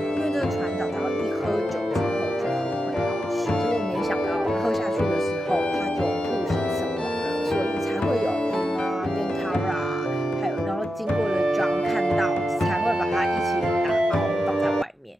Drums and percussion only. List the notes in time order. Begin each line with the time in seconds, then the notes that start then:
0.17 frame drum
0.43 frame drum
1.20 frame drum
1.44 frame drum
1.69 frame drum
1.95 frame drum
2.72 frame drum
2.97 frame drum
3.23 frame drum
3.49 frame drum
4.24 frame drum
4.48 frame drum
4.74 frame drum
4.99 frame drum
5.74 frame drum
5.99 frame drum
6.25 frame drum
6.50 frame drum
7.26 frame drum
7.51 frame drum
7.77 frame drum
8.02 frame drum
8.78 frame drum
9.05 frame drum
9.29 frame drum
9.55 frame drum
10.32 frame drum
10.58 frame drum
10.84 frame drum
11.09 frame drum
11.86 frame drum
12.11 frame drum
12.36 frame drum
12.61 frame drum
13.37 frame drum
13.63 frame drum
13.88 frame drum
14.13 frame drum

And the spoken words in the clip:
因为这个船长只要一喝酒之后就很会闹事，结果没想到。喝下去的时候，他就吐血身亡了，所以才会有英啊跟 Kara，还有然后经过的 John 看到，才会把他一起打包放在外面。